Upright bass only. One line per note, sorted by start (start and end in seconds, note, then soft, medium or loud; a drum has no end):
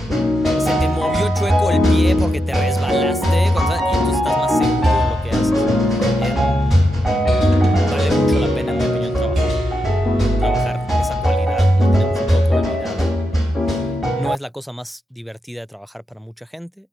0.10 0.44 B1 medium
0.45 0.78 C#2 medium
0.79 1.13 D#2 medium
1.14 1.48 F#2 medium
1.49 1.83 F2 medium
1.83 2.17 D#2 medium
2.18 2.52 E2 medium
2.53 2.87 F#2 medium
2.88 3.22 D#2 medium
3.22 3.56 F2 medium
3.57 3.78 D#2 medium
3.79 muted upright bass stroke soft
3.92 4.12 C#2 medium
4.14 muted upright bass stroke soft
4.27 4.61 C2 medium
4.62 4.82 A#1 medium
4.83 muted upright bass stroke soft
4.96 5.30 F1 medium
5.31 5.65 A1 loud
5.66 6.00 A#1 medium
6.01 6.35 B1 medium
6.36 6.69 C#2 medium
6.70 6.84 F2 medium
6.83 6.93 C#2 medium
6.94 7.05 A#1 medium
7.05 7.39 G#2 medium
7.39 7.74 F#2 medium
7.74 8.08 F2 medium
8.09 8.43 C#2 medium
8.44 8.78 D#2 medium
8.79 9.13 B1 medium
9.14 9.34 C#2 medium
9.35 muted upright bass stroke soft
9.48 9.82 A#1 medium
9.84 10.18 F#1 medium
10.18 10.52 G#1 medium
10.53 10.87 B1 medium
10.88 11.00 D#2 medium
11.00 11.11 B1 soft
11.12 11.23 A1 medium
11.23 11.57 E2 medium
11.58 11.92 F#2 medium
11.93 12.13 G#2 medium
12.15 muted upright bass stroke soft
12.28 12.62 E2 medium
12.63 12.97 D#2 medium
12.98 13.32 E2 medium
13.33 13.66 D#2 medium
13.67 14.01 C#2 medium
14.03 14.35 B1 medium